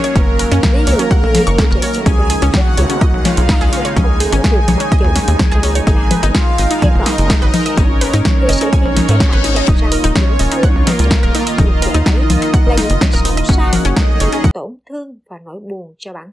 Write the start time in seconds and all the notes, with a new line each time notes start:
Already playing: D#3 F#3 A#3 C#4 G#4 C#5
0.04 C#5, closed hi-hat
0.15 F#1 A#3 C#4 A#4, kick, closed hi-hat
0.39 A#4, open hi-hat
0.51 F#2 C#4, closed hi-hat
0.63 kick, snare, closed hi-hat, low conga
0.87 C#2 C#5, open hi-hat
0.99 C#4, closed hi-hat
1.11 F#5, kick, closed hi-hat
1.23 A#1
1.35 A#5, snare, open hi-hat, low conga
1.47 F#1 C#6, closed hi-hat
1.58 C#4, kick, snare, closed hi-hat
1.71 F#1 A#4
1.82 C#5, open hi-hat
1.94 closed hi-hat
2.06 C#2 C#3 G#3 C#4 D#4 G#4 G#5, kick, closed hi-hat
2.30 G#4, open hi-hat
2.42 C#2 C#4, closed hi-hat
2.54 F#4 F#5, kick, snare, closed hi-hat, low conga
2.77 C#2 C#5, open hi-hat
2.90 C#4, closed hi-hat
3.01 D#5, kick, closed hi-hat
3.13 B1
3.25 C#4 F4 F5, snare, open hi-hat, low conga
3.37 B1, closed hi-hat
3.49 kick, snare, closed hi-hat
3.61 C#2 G#4
3.73 C#4, open hi-hat
3.85 C#5, closed hi-hat
3.96 C#2 C#4 G#4 G#5, kick, closed hi-hat, low conga
4.20 G#4, open hi-hat
4.32 G#1 C#4, closed hi-hat
4.44 kick, snare, closed hi-hat
4.68 B1 C#5, open hi-hat, low conga
4.80 C#4, closed hi-hat
4.92 D#5, kick, closed hi-hat
5.04 D#2
5.16 C#4, snare, open hi-hat
5.28 D#2, closed hi-hat
5.39 kick, snare, closed hi-hat, low conga
5.51 C#2 G#4
5.63 C#4, open hi-hat
5.75 C#5, closed hi-hat
5.87 G#1 D#4 G#4 A#4 G#5, kick, closed hi-hat
6.11 B4, open hi-hat, low conga
6.23 G#1 D#4, closed hi-hat
6.35 F4 F5, kick, snare, closed hi-hat
6.58 G#1 D#5, open hi-hat
6.71 D#4, closed hi-hat
6.82 G#5, kick, closed hi-hat, low conga
6.94 F#1
7.06 D#4 D#5, snare, open hi-hat
7.18 F#1, closed hi-hat
7.30 kick, snare, closed hi-hat
7.42 G#1 B4
7.54 D#4, open hi-hat, low conga
7.66 D#5, closed hi-hat
7.77 G#1 C#4 D#4 C#5, kick, closed hi-hat
8.01 B4, open hi-hat
8.13 G#2 D#4, closed hi-hat
8.25 kick, snare, closed hi-hat, low conga
8.49 F#1 D#5, open hi-hat
8.61 D#4, closed hi-hat
8.73 G#5, kick, closed hi-hat, reverse cymbal
8.85 B1
8.96 D#4, snare, open hi-hat, low conga
9.09 G#2, closed hi-hat
9.20 kick, snare, closed hi-hat
9.32 G#1 B4
9.44 D#4, open hi-hat
9.56 D#5, closed hi-hat
9.68 D#1 D#3 A#3 D#4 F4 D#5, kick, closed hi-hat
9.92 A#4, open hi-hat
10.04 D#1 D#4, closed hi-hat
10.15 C#4 C#5, kick, snare, closed hi-hat, low conga
10.39 D#1 D#5, open hi-hat
10.52 D#4, closed hi-hat
10.63 F#5, kick, closed hi-hat
10.75 C#2
10.87 A#3 D#4 A#4, snare, open hi-hat, low conga
10.99 C#2, closed hi-hat
11.11 kick, snare, closed hi-hat
11.23 D#1 A#4
11.35 D#4, open hi-hat
11.47 D#5, closed hi-hat
11.58 D#1 D#4 D#5, kick, closed hi-hat, low conga
11.82 A#4, open hi-hat
11.94 D#2 D#4, closed hi-hat
12.06 kick, snare, closed hi-hat
12.30 C#2 D#5, open hi-hat, low conga
12.42 D#4, closed hi-hat
12.54 F#5, kick, closed hi-hat
12.66 F#1
12.77 D#4, snare, open hi-hat
12.90 F#1, closed hi-hat
13.01 kick, snare, closed hi-hat, low conga
13.13 D#1 A#4
13.25 D#4, open hi-hat
13.37 D#5, closed hi-hat
13.49 F#1 F#3 C#4 F#4 G#4 F#5, kick, closed hi-hat
13.73 A#4, open hi-hat, low conga
13.85 F#1 C#4, closed hi-hat
13.96 D#4 D#5, kick, snare, closed hi-hat
14.20 F#1 C#5, open hi-hat
14.32 C#4, closed hi-hat
14.44 F#5, kick, closed hi-hat, low conga